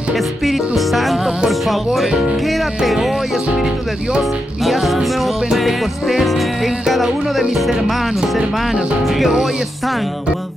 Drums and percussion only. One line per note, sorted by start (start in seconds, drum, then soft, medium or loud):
0.07 high conga medium
0.07 short guiro medium
0.23 high conga medium
0.23 short guiro medium
0.41 high conga soft
0.41 long guiro medium
0.75 high conga medium
0.75 short guiro medium
0.92 high conga medium
0.92 short guiro medium
1.10 long guiro medium
1.27 high conga soft
1.43 high conga medium
1.43 short guiro medium
1.60 short guiro medium
1.77 high conga soft
1.77 long guiro medium
2.11 high conga medium
2.11 short guiro medium
2.28 short guiro medium
2.45 long guiro medium
2.62 high conga soft
2.79 high conga medium
2.79 short guiro medium
2.96 high conga medium
2.96 short guiro medium
3.13 high conga soft
3.13 long guiro medium
3.46 high conga medium
3.46 short guiro medium
3.64 high conga medium
3.64 short guiro medium
3.81 long guiro medium
3.98 high conga soft
4.15 high conga medium
4.15 short guiro medium
4.32 short guiro medium
4.49 high conga soft
4.49 long guiro medium
4.83 high conga medium
4.83 short guiro medium
5.00 high conga medium
5.00 short guiro medium
5.16 high timbale medium
5.16 long guiro medium
5.35 high conga soft
5.51 high conga medium
5.51 high timbale medium
5.51 short guiro medium
5.67 high conga medium
5.67 high timbale medium
5.67 short guiro medium
5.84 high conga soft
5.84 high timbale medium
5.84 long guiro medium
6.18 high conga medium
6.18 high timbale medium
6.18 short guiro medium
6.36 high conga medium
6.36 high timbale medium
6.36 short guiro medium
6.53 high timbale medium
6.53 long guiro medium
6.70 high conga soft
6.87 high conga medium
6.87 high timbale medium
6.87 short guiro medium
7.03 high timbale medium
7.03 short guiro medium
7.20 high conga soft
7.20 high timbale medium
7.20 long guiro medium
7.55 high conga medium
7.55 high timbale medium
7.55 short guiro medium
7.72 high conga medium
7.72 high timbale medium
7.72 short guiro medium
7.89 high timbale medium
7.89 long guiro medium
8.06 high conga soft
8.22 high conga medium
8.22 high timbale medium
8.22 short guiro medium
8.39 high conga medium
8.39 high timbale medium
8.39 short guiro medium
8.56 high conga soft
8.56 high timbale medium
8.56 long guiro medium
8.90 high conga medium
8.90 high timbale medium
8.90 low timbale medium
8.90 short guiro medium
9.08 high conga medium
9.08 high timbale medium
9.08 short guiro medium
9.24 high conga medium
9.24 high timbale medium
9.24 long guiro medium
10.26 high conga medium
10.26 high timbale medium
10.26 long guiro medium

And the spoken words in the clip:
Espíritu Santo, por favor, quédate hoy, Espíritu de Dios, y haz un nuevo. Pentecostés en cada uno de mis hermanos, hermanas, que hoy están